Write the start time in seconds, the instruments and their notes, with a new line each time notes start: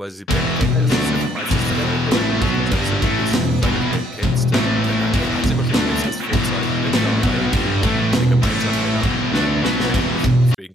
0.28 picked electric bass E1, distorted electric guitar E2 B2 E3, kick, crash
0.61 picked electric bass E1, distorted electric guitar E2 B2, kick, crash
0.89 picked electric bass D2, distorted electric guitar D3 A3 D4, snare, crash
1.20 muted picked electric bass stroke, muted distorted electric guitar stroke, crash
1.50 picked electric bass E1, distorted electric guitar E2 B2 E3, kick, crash
1.82 crash
2.11 picked electric bass A1, distorted electric guitar A2 E3 A3, snare, crash
2.41 picked electric bass B1, distorted electric guitar B2 F#3 B3, kick, crash
2.71 picked electric bass G1, distorted electric guitar G2 D3 G3, kick, crash
3.02 picked electric bass A1, distorted electric guitar A2 E3 A3, kick, crash
3.32 picked electric bass E1, distorted electric guitar E2 B2, snare, crash
3.62 picked electric bass E1, distorted electric guitar E2 B2 E3, kick, crash
3.93 muted picked electric bass stroke, muted distorted electric guitar stroke, crash
4.23 picked electric bass E1, distorted electric guitar E2 B2, kick, crash
4.51 picked electric bass A1, distorted electric guitar A2 E3 A3, snare, crash
4.84 crash
5.12 picked electric bass E1, distorted electric guitar E2 B2 E3, kick, crash
5.43 picked electric bass E1, distorted electric guitar E2 B2, kick, crash
5.73 picked electric bass D2, distorted electric guitar D3 A3 D4, snare, crash
6.02 muted distorted electric guitar stroke, muted picked electric bass stroke, crash
6.33 picked electric bass E1, distorted electric guitar E2 B2 E3, kick, crash
6.63 crash
6.92 picked electric bass A1, distorted electric guitar A2 E3 A3, snare, crash
7.22 picked electric bass B1, distorted electric guitar B2 F#3 B3, kick, crash
7.52 picked electric bass G1, distorted electric guitar G2 D3 G3, kick, crash
7.82 picked electric bass A1, distorted electric guitar A2 E3 A3, kick, crash
8.12 picked electric bass E1, distorted electric guitar E2 B2, snare, crash
8.42 picked electric bass A1, distorted electric guitar A2 E3 A3, kick, crash
8.73 crash
9.03 picked electric bass E1, distorted electric guitar E2 B2 E3, kick, crash
9.32 picked electric bass D2, distorted electric guitar D3 A3 D4, snare
9.63 picked electric bass B1, distorted electric guitar B2 F#3 B3, snare
9.80 snare
9.92 picked electric bass E1, distorted electric guitar E2 B2 E3, kick, splash, crash
10.22 picked electric bass E1, distorted electric guitar E2 B2, kick, crash
10.51 distorted electric guitar D3